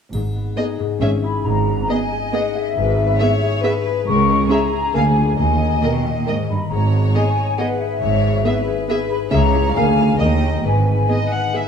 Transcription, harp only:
0.14 G#2
0.36 B3
0.58 D#4 G#4
0.79 G#2
1.01 C#4
1.23 E4 G#4
1.45 G#2
1.68 B3
1.90 D#4
2.12 G#4
2.34 B4
2.56 G#4
2.77 G#2
2.99 B3
3.21 E4
3.43 G#4
3.64 B4
3.86 G#4
4.08 C#3
4.29 C#4
4.51 E4
4.73 G#4
4.94 D3
5.17 F4 A#4
5.39 D#3
5.62 D#4
5.83 A#4
6.06 D#4
6.27 D#5
6.49 A#4
6.71 G#2
6.93 B3
7.16 D#4
7.37 G#4
7.59 B4
7.81 G#4
8.02 G#2
8.24 B3
8.46 E4
8.67 G#4
8.89 B4
9.11 G#4
9.32 C#3
9.54 E4 G#4
9.75 D3
9.98 F4 A#4
10.20 D#3
10.42 D#4 A#4
10.65 G#2
10.87 G#3
11.09 D#4
11.32 B4
11.54 G#4

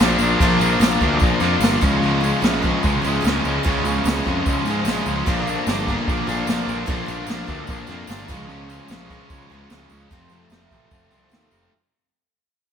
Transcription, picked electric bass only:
0.01 A#1
0.19 A#1
0.40 A#1
0.60 A#1
0.80 A#1
1.01 D2
1.22 A#1
1.41 F2
1.60 G1
1.82 C#2
2.02 C#2
2.42 A#1
2.85 C#2
3.03 C#2
3.24 C#2
3.44 C#2
3.66 C#2
3.83 C#2
4.05 C#2
4.27 F2
4.47 C#2
4.65 G#2
4.85 A#1
5.07 C#2
5.27 A#1
5.67 G1
6.08 A#1
6.28 A#1
6.47 A#1
6.68 A#1
6.89 A#1
7.08 A#1
7.27 A#1
7.48 D2
7.69 A#1
7.89 F2
8.08 G1
8.30 C#2
8.49 C#2
8.90 A#1
9.30 C#2
9.51 C#2
9.71 C#2
9.91 C#2
10.11 F1
10.30 F1
10.51 F1
10.71 A1
10.91 F1
11.11 C2
11.31 D#2
11.52 F1

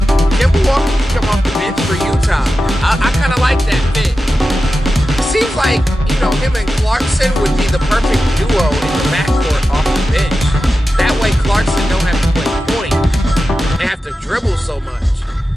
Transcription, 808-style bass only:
Already playing: E1
0.41 E1
1.32 G1
2.23 E1
3.37 B1
3.60 E1
4.05 D1
4.96 F#1
5.87 D1
7.13 D1
7.68 D1
8.59 F#1
9.50 D1
10.64 A1
10.86 D1
11.32 E1
12.23 G1
13.14 E1

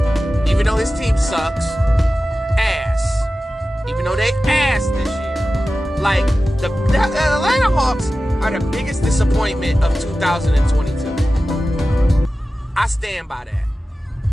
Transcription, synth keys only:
Already playing: E3 C4 D4 B4
4.44 G3 C4 D4 C5
6.89 G3 C4 D4 C5
8.42 G3 C4 D4 E4
9.03 E3 C4 D4 B4
11.48 E3 C4 D4 B4

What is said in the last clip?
even though his team sucks, ass. Even though they ass this year. Like, the, the Atlanta Hawks are the biggest disappointment of 2022. I stand by that.